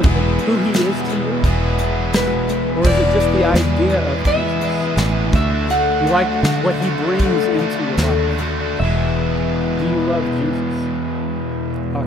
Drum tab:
CC |--------|x-------|--------|--------|
HH |xxxxxxxx|-xxxxxxx|xxxxxxxx|--------|
SD |--o---o-|--o---o-|--o---o-|--------|
BD |o---o---|o---o--o|----o---|--------|